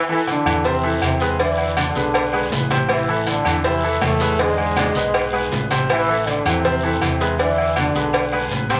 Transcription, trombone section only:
0.10 E3 E4
0.30 D3 D4
0.66 C3 C4
1.03 C3 C4
1.40 E3 E4
1.78 D3 D4
2.90 E3 E4
3.28 D3 D4
3.65 E3 E4
4.03 A2 A3
4.40 G#2 G#3
5.90 E3 E4
6.27 D3 D4
6.46 C3 C4
7.02 C3 C4
7.39 E3 E4
7.77 D3 D4

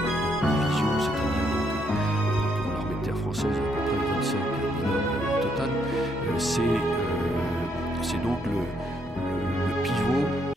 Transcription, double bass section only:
Already playing: E1
0.42 D2
1.15 D2
1.89 G#1
2.65 G#1
3.38 C#2
4.12 C#2
4.84 C#2
5.55 C#2
6.27 E1
6.99 E1
7.70 E1
8.41 E1
9.13 F#1
9.85 F#1

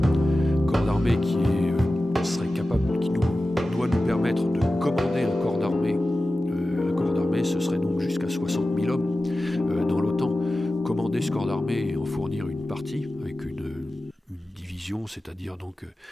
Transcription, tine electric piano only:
0.01 F3 A3 C4
0.06 E4 G4
1.07 F3 A3 C4
1.12 E4 G4
1.28 E3 A3 C4
1.33 F3 E4 G4
2.83 F3 A3 C4
2.88 E4 A4
3.88 F3 A3 C4
3.93 E4 A4
4.11 F3 A3 C4
4.16 E4 G4
4.63 D5 F5
4.86 B4 D5
4.98 G4 B4
5.21 F4 A4
5.34 E4 G4
5.57 D4 F4
5.66 F3 C4 C#4
5.71 D#4 G#4
6.72 F3 C4 C#4
6.77 D#4 A#4
6.94 F3 C4 C#4
6.99 D#4 G#4
8.48 F3 A#3 D4
8.53 D#4 G4
9.54 F3 A#3 D4
9.59 D#4 G4
9.75 F3 A#3 D4
9.80 D#4 G4
11.21 D3
11.26 A3
11.31 C4
11.35 E4
11.40 F4
11.45 G4

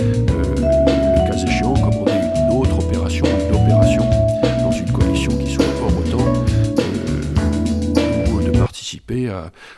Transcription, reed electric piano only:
Already playing: F3 D4 D#4 A#4
0.28 G#3 C#4 E4 B4
0.87 G#3 C#4 E4 F#4
1.46 A3 D4 E4 C#5
2.64 A3 D4 E4 B4
3.23 A3 D4 E4 B4
3.81 A3 D4 E4 C#5
5.00 G#3 C#4 E4 B4
5.59 G#3 C#4 E4 B4
6.18 A3 D4 E4 B4
6.26 C#5
7.37 A3 D4 E4 B4
7.96 A3 D4 E4 B4
8.55 A3 C#4 F#4 B4

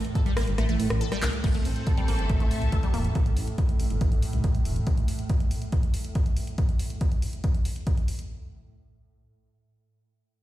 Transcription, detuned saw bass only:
0.37 A1
0.48 G1
0.58 A1
0.69 A1
0.80 A2
0.90 A1
1.23 C2
1.44 A1
1.65 A1
2.08 A1
2.19 G1
2.30 A1
2.40 A1
2.62 C2
2.94 E1
3.15 A1
3.37 A1
3.80 A1
3.91 G1
4.01 A1
4.12 A1
4.33 C2
4.65 E1

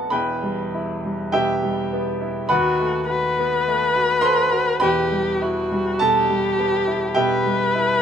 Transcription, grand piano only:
Already playing: A3 B3 C4 F#4 A4 D#5 F#5 A5
0.10 E1 E2 B4 G5 B5
0.43 G3
0.75 E4
1.04 G3
1.32 B2 G4 E5 G5
1.63 G3
1.93 B3
2.21 E4
2.49 D#2 B4 F#5 B5
2.80 A3
3.10 F#4
3.39 B3
3.68 A3
3.96 F#4
4.21 A4 C5 C6
4.52 F#4
4.80 E1 E2 B4 G5 B5
5.12 G3
5.42 E4
5.72 G3
5.99 B2 A4 A5
6.30 G3
6.59 B3
6.87 E4
7.14 B2 G4 E5 G5
7.46 G3
7.75 E4

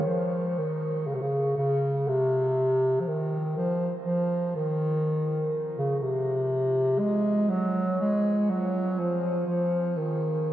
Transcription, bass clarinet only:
0.06 F3
0.58 D#3
1.07 C#3
1.14 C3
1.22 C#3
1.57 C#3
2.08 C3
3.00 F3
3.07 D#3
3.57 F3
4.06 F3
4.56 D#3
5.78 C#3
5.98 C3 C#3
6.99 G#3
7.49 F#3
8.00 G#3
8.50 F#3
8.98 F3
9.46 F3
9.96 D#3

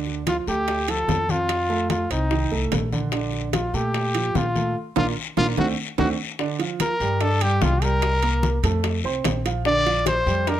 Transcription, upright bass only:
Already playing: D2
0.47 D2
1.08 F2
2.10 C2
2.51 C2
2.72 A#1
3.74 A#2
4.35 A#2
4.96 A#1
5.37 A#1
5.57 D2
5.98 D2
7.00 G2
7.61 C2
8.63 F2
9.04 C2
9.24 A#1
10.26 F2

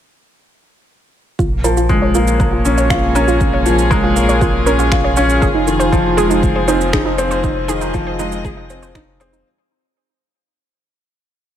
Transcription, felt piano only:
1.64 F3
1.89 G#3
2.15 A#3
2.65 C#4
2.90 F4
3.15 C#4
3.66 F3
3.91 G#3
4.16 A#3
4.66 C#4
4.92 F4
5.17 C#4
5.67 D#3
5.92 F3
6.18 G#3
6.68 C4
6.93 D#4
7.18 C4
7.69 D#3
7.94 F3
8.19 G#3
8.70 C4
8.96 D#4
9.21 C4

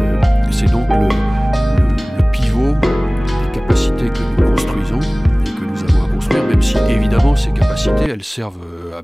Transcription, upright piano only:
Already playing: D#5
0.23 F5
0.90 G5
1.53 D#5
6.76 D#5
7.19 F5
7.61 D#5
7.87 C5

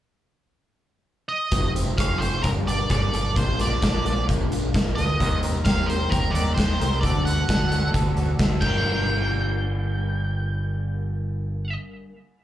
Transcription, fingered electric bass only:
1.52 F1
1.99 F1
2.44 G1
2.67 G1
2.90 G1
3.14 G1
3.37 A#1
3.83 A#1
4.29 A#1
4.52 A#1
4.75 A#1
4.98 D2
5.21 D#2
5.66 D#2
6.12 D#2
6.34 D#2
6.58 D#2
6.80 C2
7.03 D2
7.49 D2
7.94 D2
8.17 D2
8.39 D2
8.62 G1

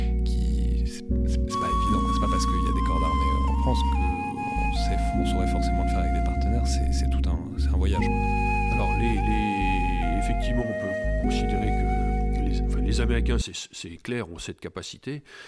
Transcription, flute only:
1.51 C#6
2.66 C#6
2.73 C6
3.48 A5
3.54 A#5
3.95 G#5
4.35 G#5
4.76 F5
7.94 A#5
8.00 G#5
9.16 G5
9.21 G#5
10.02 F5
10.42 D#5
11.24 F#5

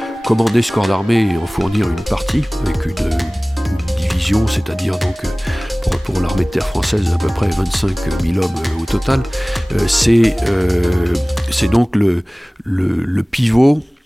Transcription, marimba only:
0.01 G5
0.15 G5
0.24 G5
1.15 G5
1.29 G5
2.06 C5
2.20 C5
2.74 A#4
2.97 D#5
3.11 F5
3.88 C5
4.02 C5
4.70 D#5
4.93 D#5
5.02 D#5
5.70 C5
5.84 C5
6.38 A#4
6.61 D#5
7.06 G5
7.29 G5
7.43 G5
7.51 G5
8.42 G5
8.56 G5
9.33 C5
9.47 C5
10.01 A#4
10.23 D#5
10.37 F5
11.15 C5
11.28 C5

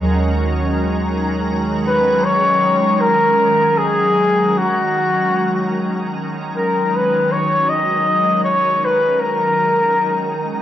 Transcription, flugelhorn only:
1.87 B4
2.24 C#5
3.00 A#4
3.78 G#4
4.57 F#4
6.57 A#4
6.96 B4
7.32 C#5
7.69 D#5
8.44 C#5
8.85 B4
9.20 A#4

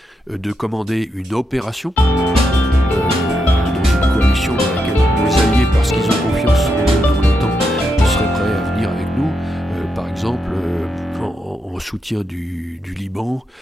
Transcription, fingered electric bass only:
1.99 F1
2.17 F2
2.54 C2
2.82 F1
2.92 E1
3.11 F2
3.29 F1
3.47 F1
3.65 F2
4.03 C2
4.31 F1
4.40 E1
4.60 F2
4.78 F1
4.97 E1
5.16 E2
5.54 G1
5.80 E1
5.90 A#1
6.09 E2
6.27 E1
6.48 E1
6.65 E2
7.04 G1
7.31 E1
7.41 A#1
7.61 E2
7.80 E1
7.98 F1

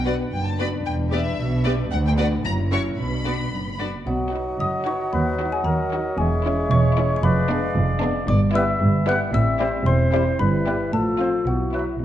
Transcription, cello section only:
Already playing: B2
0.32 F#2
0.85 E2
1.38 B2
1.91 D2
2.44 F#2
2.98 B2
3.52 F#2
3.66 G2
3.80 F#2
4.07 B2
4.60 F#2
5.13 D#2
5.66 D#2
6.18 E2
6.71 E2
7.23 F2
7.76 F2
8.28 G2
8.80 G2
9.33 A2
9.86 E2
10.40 G2
10.93 A2
11.48 B2

